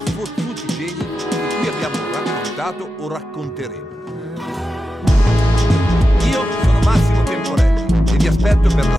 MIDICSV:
0, 0, Header, 1, 10, 480
1, 0, Start_track
1, 0, Key_signature, 3, "minor"
1, 0, Tempo, 625000
1, 58, Time_signature, 4, 2, 24, 8
1, 6887, End_track
2, 0, Start_track
2, 0, Title_t, "Horn section"
2, 0, Program_c, 0, 61
2, 774, Note_on_c, 0, 56, 103
2, 774, Note_on_c, 0, 66, 90
2, 774, Note_on_c, 0, 68, 112
2, 775, Note_on_c, 0, 62, 93
2, 776, Note_on_c, 0, 59, 103
2, 1713, Note_off_c, 0, 56, 0
2, 1713, Note_off_c, 0, 68, 0
2, 1714, Note_off_c, 0, 59, 0
2, 1714, Note_off_c, 0, 62, 0
2, 1714, Note_off_c, 0, 66, 0
2, 1735, Note_on_c, 0, 56, 85
2, 1735, Note_on_c, 0, 59, 83
2, 1735, Note_on_c, 0, 68, 93
2, 1736, Note_on_c, 0, 62, 77
2, 1736, Note_on_c, 0, 66, 77
2, 1899, Note_off_c, 0, 56, 0
2, 1899, Note_off_c, 0, 59, 0
2, 1899, Note_off_c, 0, 62, 0
2, 1899, Note_off_c, 0, 66, 0
2, 1899, Note_off_c, 0, 68, 0
2, 3893, Note_on_c, 0, 61, 99
2, 3895, Note_on_c, 0, 57, 101
2, 3895, Note_on_c, 0, 64, 97
2, 3896, Note_on_c, 0, 56, 103
2, 3896, Note_on_c, 0, 68, 112
2, 4578, Note_off_c, 0, 61, 0
2, 4579, Note_off_c, 0, 56, 0
2, 4579, Note_off_c, 0, 57, 0
2, 4579, Note_off_c, 0, 64, 0
2, 4579, Note_off_c, 0, 68, 0
2, 4617, Note_on_c, 0, 61, 97
2, 4618, Note_on_c, 0, 57, 98
2, 4619, Note_on_c, 0, 56, 105
2, 4619, Note_on_c, 0, 68, 114
2, 4620, Note_on_c, 0, 64, 96
2, 5555, Note_off_c, 0, 61, 0
2, 5556, Note_off_c, 0, 56, 0
2, 5556, Note_off_c, 0, 57, 0
2, 5556, Note_off_c, 0, 68, 0
2, 5557, Note_off_c, 0, 64, 0
2, 5575, Note_on_c, 0, 56, 88
2, 5575, Note_on_c, 0, 57, 85
2, 5575, Note_on_c, 0, 61, 78
2, 5575, Note_on_c, 0, 64, 79
2, 5575, Note_on_c, 0, 68, 96
2, 5739, Note_off_c, 0, 56, 0
2, 5739, Note_off_c, 0, 57, 0
2, 5739, Note_off_c, 0, 61, 0
2, 5739, Note_off_c, 0, 64, 0
2, 5739, Note_off_c, 0, 68, 0
2, 6534, Note_on_c, 0, 61, 92
2, 6535, Note_on_c, 0, 56, 104
2, 6535, Note_on_c, 0, 57, 99
2, 6535, Note_on_c, 0, 64, 92
2, 6535, Note_on_c, 0, 68, 113
2, 6887, Note_off_c, 0, 56, 0
2, 6887, Note_off_c, 0, 57, 0
2, 6887, Note_off_c, 0, 61, 0
2, 6887, Note_off_c, 0, 64, 0
2, 6887, Note_off_c, 0, 68, 0
2, 6887, End_track
3, 0, Start_track
3, 0, Title_t, "Tenor saxophone"
3, 0, Program_c, 1, 66
3, 5574, Note_on_c, 1, 61, 86
3, 5669, Note_off_c, 1, 61, 0
3, 5724, Note_on_c, 1, 61, 82
3, 5785, Note_off_c, 1, 61, 0
3, 5820, Note_on_c, 1, 64, 91
3, 6039, Note_off_c, 1, 64, 0
3, 6887, End_track
4, 0, Start_track
4, 0, Title_t, "Ambient pad"
4, 0, Program_c, 2, 92
4, 50, Note_on_c, 2, 50, 76
4, 51, Note_on_c, 2, 40, 81
4, 52, Note_on_c, 2, 56, 73
4, 54, Note_on_c, 2, 66, 88
4, 3864, Note_off_c, 2, 40, 0
4, 3864, Note_off_c, 2, 50, 0
4, 3865, Note_off_c, 2, 56, 0
4, 3866, Note_off_c, 2, 66, 0
4, 3895, Note_on_c, 2, 57, 91
4, 3897, Note_on_c, 2, 54, 78
4, 3897, Note_on_c, 2, 68, 76
4, 3898, Note_on_c, 2, 64, 76
4, 5798, Note_off_c, 2, 68, 0
4, 5819, Note_on_c, 2, 66, 73
4, 6887, Note_off_c, 2, 54, 0
4, 6887, Note_off_c, 2, 57, 0
4, 6887, Note_off_c, 2, 64, 0
4, 6887, Note_off_c, 2, 66, 0
4, 6887, End_track
5, 0, Start_track
5, 0, Title_t, "FM bass"
5, 0, Program_c, 3, 39
5, 4044, Note_on_c, 3, 33, 102
5, 4364, Note_off_c, 3, 33, 0
5, 5095, Note_on_c, 3, 33, 91
5, 5322, Note_off_c, 3, 33, 0
5, 5338, Note_on_c, 3, 33, 99
5, 5563, Note_off_c, 3, 33, 0
5, 6887, End_track
6, 0, Start_track
6, 0, Title_t, "Wobble bass"
6, 0, Program_c, 4, 39
6, 3897, Note_on_c, 4, 30, 104
6, 4019, Note_off_c, 4, 30, 0
6, 4379, Note_on_c, 4, 42, 102
6, 4501, Note_off_c, 4, 42, 0
6, 4521, Note_on_c, 4, 33, 92
6, 4842, Note_off_c, 4, 33, 0
6, 6057, Note_on_c, 4, 33, 102
6, 6420, Note_off_c, 4, 33, 0
6, 6441, Note_on_c, 4, 33, 96
6, 6762, Note_off_c, 4, 33, 0
6, 6776, Note_on_c, 4, 28, 99
6, 6887, Note_off_c, 4, 28, 0
6, 6887, End_track
7, 0, Start_track
7, 0, Title_t, "Downlifter"
7, 0, Program_c, 5, 103
7, 3897, Note_on_c, 5, 60, 78
7, 6887, Note_off_c, 5, 60, 0
7, 6887, End_track
8, 0, Start_track
8, 0, Title_t, "Riser"
8, 0, Program_c, 6, 103
8, 0, Note_on_c, 6, 60, 76
8, 1976, Note_off_c, 6, 60, 0
8, 6887, End_track
9, 0, Start_track
9, 0, Title_t, "Shekere"
9, 57, Note_on_c, 9, 82, 74
9, 134, Note_off_c, 9, 82, 0
9, 203, Note_on_c, 9, 82, 42
9, 279, Note_off_c, 9, 82, 0
9, 438, Note_on_c, 9, 82, 81
9, 514, Note_off_c, 9, 82, 0
9, 538, Note_on_c, 9, 82, 62
9, 614, Note_off_c, 9, 82, 0
9, 681, Note_on_c, 9, 82, 41
9, 758, Note_off_c, 9, 82, 0
9, 915, Note_on_c, 9, 82, 85
9, 992, Note_off_c, 9, 82, 0
9, 1016, Note_on_c, 9, 82, 65
9, 1093, Note_off_c, 9, 82, 0
9, 1159, Note_on_c, 9, 82, 38
9, 1236, Note_off_c, 9, 82, 0
9, 1398, Note_on_c, 9, 82, 79
9, 1475, Note_off_c, 9, 82, 0
9, 1495, Note_on_c, 9, 82, 71
9, 1572, Note_off_c, 9, 82, 0
9, 1639, Note_on_c, 9, 82, 38
9, 1716, Note_off_c, 9, 82, 0
9, 1882, Note_on_c, 9, 82, 89
9, 1958, Note_off_c, 9, 82, 0
9, 3900, Note_on_c, 9, 82, 69
9, 3977, Note_off_c, 9, 82, 0
9, 4045, Note_on_c, 9, 82, 37
9, 4122, Note_off_c, 9, 82, 0
9, 4284, Note_on_c, 9, 82, 83
9, 4361, Note_off_c, 9, 82, 0
9, 4390, Note_on_c, 9, 82, 60
9, 4466, Note_off_c, 9, 82, 0
9, 4525, Note_on_c, 9, 82, 38
9, 4602, Note_off_c, 9, 82, 0
9, 4767, Note_on_c, 9, 82, 82
9, 4843, Note_off_c, 9, 82, 0
9, 4860, Note_on_c, 9, 82, 66
9, 4936, Note_off_c, 9, 82, 0
9, 5005, Note_on_c, 9, 82, 41
9, 5082, Note_off_c, 9, 82, 0
9, 5244, Note_on_c, 9, 82, 86
9, 5321, Note_off_c, 9, 82, 0
9, 5338, Note_on_c, 9, 82, 67
9, 5415, Note_off_c, 9, 82, 0
9, 5486, Note_on_c, 9, 82, 37
9, 5562, Note_off_c, 9, 82, 0
9, 5719, Note_on_c, 9, 82, 77
9, 5796, Note_off_c, 9, 82, 0
9, 5820, Note_on_c, 9, 82, 74
9, 5897, Note_off_c, 9, 82, 0
9, 5967, Note_on_c, 9, 82, 45
9, 6044, Note_off_c, 9, 82, 0
9, 6199, Note_on_c, 9, 82, 84
9, 6276, Note_off_c, 9, 82, 0
9, 6298, Note_on_c, 9, 82, 67
9, 6375, Note_off_c, 9, 82, 0
9, 6443, Note_on_c, 9, 82, 37
9, 6520, Note_off_c, 9, 82, 0
9, 6678, Note_on_c, 9, 82, 90
9, 6755, Note_off_c, 9, 82, 0
9, 6781, Note_on_c, 9, 82, 74
9, 6857, Note_off_c, 9, 82, 0
9, 6887, End_track
10, 0, Start_track
10, 0, Title_t, "Drums"
10, 51, Note_on_c, 9, 38, 73
10, 51, Note_on_c, 9, 42, 82
10, 52, Note_on_c, 9, 36, 123
10, 128, Note_off_c, 9, 38, 0
10, 128, Note_off_c, 9, 42, 0
10, 129, Note_off_c, 9, 36, 0
10, 196, Note_on_c, 9, 42, 54
10, 273, Note_off_c, 9, 42, 0
10, 290, Note_on_c, 9, 38, 75
10, 367, Note_off_c, 9, 38, 0
10, 436, Note_on_c, 9, 42, 37
10, 513, Note_off_c, 9, 42, 0
10, 529, Note_on_c, 9, 38, 80
10, 529, Note_on_c, 9, 42, 82
10, 606, Note_off_c, 9, 38, 0
10, 606, Note_off_c, 9, 42, 0
10, 677, Note_on_c, 9, 42, 51
10, 754, Note_off_c, 9, 42, 0
10, 772, Note_on_c, 9, 36, 111
10, 849, Note_off_c, 9, 36, 0
10, 1011, Note_on_c, 9, 38, 82
10, 1011, Note_on_c, 9, 42, 81
10, 1088, Note_off_c, 9, 38, 0
10, 1088, Note_off_c, 9, 42, 0
10, 1157, Note_on_c, 9, 42, 54
10, 1233, Note_off_c, 9, 42, 0
10, 1252, Note_on_c, 9, 36, 59
10, 1252, Note_on_c, 9, 38, 85
10, 1326, Note_on_c, 9, 42, 36
10, 1328, Note_off_c, 9, 38, 0
10, 1329, Note_off_c, 9, 36, 0
10, 1397, Note_on_c, 9, 36, 106
10, 1403, Note_off_c, 9, 42, 0
10, 1474, Note_off_c, 9, 36, 0
10, 1492, Note_on_c, 9, 38, 90
10, 1492, Note_on_c, 9, 42, 81
10, 1569, Note_off_c, 9, 38, 0
10, 1569, Note_off_c, 9, 42, 0
10, 1640, Note_on_c, 9, 42, 54
10, 1717, Note_off_c, 9, 42, 0
10, 1735, Note_on_c, 9, 38, 89
10, 1811, Note_off_c, 9, 38, 0
10, 1880, Note_on_c, 9, 42, 36
10, 1957, Note_off_c, 9, 42, 0
10, 3895, Note_on_c, 9, 36, 122
10, 3898, Note_on_c, 9, 42, 69
10, 3898, Note_on_c, 9, 49, 98
10, 3972, Note_off_c, 9, 36, 0
10, 3975, Note_off_c, 9, 42, 0
10, 3975, Note_off_c, 9, 49, 0
10, 4136, Note_on_c, 9, 42, 38
10, 4213, Note_off_c, 9, 42, 0
10, 4284, Note_on_c, 9, 42, 54
10, 4361, Note_off_c, 9, 42, 0
10, 4378, Note_on_c, 9, 38, 127
10, 4455, Note_off_c, 9, 38, 0
10, 4615, Note_on_c, 9, 36, 106
10, 4619, Note_on_c, 9, 42, 38
10, 4692, Note_off_c, 9, 36, 0
10, 4696, Note_off_c, 9, 42, 0
10, 4765, Note_on_c, 9, 42, 55
10, 4841, Note_off_c, 9, 42, 0
10, 4859, Note_on_c, 9, 42, 72
10, 4936, Note_off_c, 9, 42, 0
10, 5096, Note_on_c, 9, 36, 57
10, 5100, Note_on_c, 9, 42, 38
10, 5172, Note_off_c, 9, 36, 0
10, 5177, Note_off_c, 9, 42, 0
10, 5241, Note_on_c, 9, 36, 107
10, 5246, Note_on_c, 9, 42, 56
10, 5318, Note_off_c, 9, 36, 0
10, 5322, Note_off_c, 9, 42, 0
10, 5340, Note_on_c, 9, 38, 127
10, 5417, Note_off_c, 9, 38, 0
10, 5486, Note_on_c, 9, 37, 42
10, 5563, Note_off_c, 9, 37, 0
10, 5582, Note_on_c, 9, 42, 67
10, 5659, Note_off_c, 9, 42, 0
10, 5729, Note_on_c, 9, 42, 57
10, 5806, Note_off_c, 9, 42, 0
10, 5815, Note_on_c, 9, 36, 127
10, 5821, Note_on_c, 9, 42, 70
10, 5892, Note_off_c, 9, 36, 0
10, 5898, Note_off_c, 9, 42, 0
10, 5965, Note_on_c, 9, 37, 42
10, 6042, Note_off_c, 9, 37, 0
10, 6061, Note_on_c, 9, 42, 38
10, 6138, Note_off_c, 9, 42, 0
10, 6205, Note_on_c, 9, 42, 55
10, 6282, Note_off_c, 9, 42, 0
10, 6300, Note_on_c, 9, 38, 127
10, 6300, Note_on_c, 9, 42, 74
10, 6377, Note_off_c, 9, 38, 0
10, 6377, Note_off_c, 9, 42, 0
10, 6535, Note_on_c, 9, 36, 112
10, 6540, Note_on_c, 9, 42, 40
10, 6612, Note_off_c, 9, 36, 0
10, 6617, Note_off_c, 9, 42, 0
10, 6685, Note_on_c, 9, 42, 54
10, 6762, Note_off_c, 9, 42, 0
10, 6780, Note_on_c, 9, 42, 69
10, 6857, Note_off_c, 9, 42, 0
10, 6887, End_track
0, 0, End_of_file